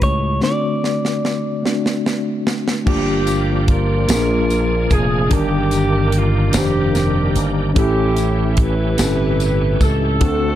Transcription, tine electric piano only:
0.00 0.19 A3 soft
0.00 0.44 C#4 medium
0.00 0.20 E4 soft
0.00 0.21 G4 medium
0.41 1.60 D3 soft
0.41 1.42 A3 medium
0.41 1.42 C4 medium
0.41 1.43 D4 medium
0.41 0.49 D#4 medium
0.50 1.46 F#4 medium
1.63 2.64 A3 medium
1.63 2.64 C4 medium
1.63 2.65 D4 medium
1.63 2.65 F#4 medium
2.85 4.05 G2 medium
2.85 2.92 A3 medium
2.85 3.86 D4 medium
2.85 3.87 F4 medium
2.85 3.87 G4 medium
2.91 3.89 A#3 medium
4.07 5.27 A#2 medium
4.07 5.08 A#3 medium
4.07 4.15 C4 soft
4.07 5.09 F4 medium
4.07 5.10 G#4 medium
4.15 5.12 D4 medium
5.30 6.50 G2 medium
5.30 6.31 D#3 medium
5.30 6.31 D4 medium
5.30 6.31 G4 medium
5.30 6.32 A#4 medium
6.52 7.54 D#3 medium
6.52 7.53 D4 medium
6.52 7.54 G4 medium
6.52 7.55 C5 medium
7.74 8.94 A2 medium
7.74 8.75 C#4 medium
7.74 8.76 E4 medium
7.74 8.77 G4 medium
7.74 8.77 A4 medium
8.98 9.05 C4 soft
8.98 9.99 E4 medium
8.98 9.99 G4 medium
8.98 10.00 A4 medium
9.05 10.02 C#4 medium
10.20 10.55 D3 medium
10.20 10.55 C4 medium
10.20 10.55 D4 medium
10.20 10.55 F#4 medium
10.20 10.55 A4 medium

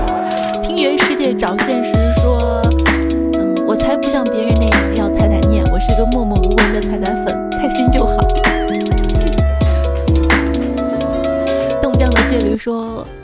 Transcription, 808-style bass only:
1.94 2.16 C#2 loud
2.17 2.62 C#2 loud
2.64 3.42 C#2 loud
4.50 5.17 C#2 loud
5.19 5.42 C#2 loud
5.43 5.65 C#2 loud
5.66 5.88 E1 loud
5.89 6.34 E1 loud
6.36 7.71 E1 loud
7.88 8.20 E1 loud
8.22 8.66 E1 loud
8.92 9.14 E1 loud
9.15 9.37 E1 loud
9.38 9.60 C#2 loud
9.61 10.06 C#2 loud
10.08 10.87 C#2 loud
11.94 12.55 C#2 loud

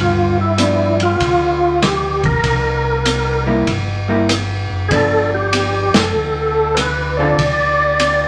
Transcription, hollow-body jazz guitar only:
0.58 0.96 F3 medium
0.58 0.96 B3 medium
0.58 0.96 D4 medium
3.46 3.65 G3 medium
3.46 3.65 A#3 medium
3.46 3.65 E4 medium
4.08 4.27 G3 medium
4.08 4.27 A#3 medium
4.08 4.28 E4 medium
4.90 5.86 F3 soft
4.90 5.86 B3 medium
4.90 5.86 D4 medium
7.19 7.37 D3 medium
7.19 7.37 C4 medium
7.19 7.37 F4 medium
7.19 7.38 A4 medium

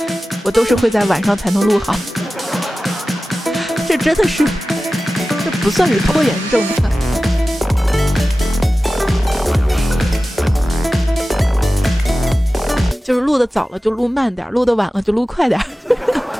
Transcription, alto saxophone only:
0.09 0.18 E4 medium
0.54 0.69 A4 medium
1.61 1.67 G4 medium
1.70 1.79 G4 medium
3.46 3.51 E4 medium
3.55 3.64 E4 medium
3.69 3.75 E4 medium
3.78 3.87 E4 medium
4.70 4.79 E4 medium
4.84 4.90 E4 medium
5.30 5.40 D4 medium
6.09 6.23 D4 medium
6.55 6.64 E4 medium
6.69 6.74 E4 medium
7.15 7.21 E4 medium
7.24 7.33 E4 medium
7.38 7.44 E4 medium
7.47 7.56 E4 medium
7.93 8.08 A4 loud
8.99 9.05 G4 medium
9.08 9.17 G4 medium
10.84 10.90 E4 medium
10.93 11.02 E4 medium
11.07 11.13 E4 medium
11.16 11.25 E4 medium
12.08 12.18 E4 medium
12.22 12.28 E4 medium
12.69 12.79 D4 medium

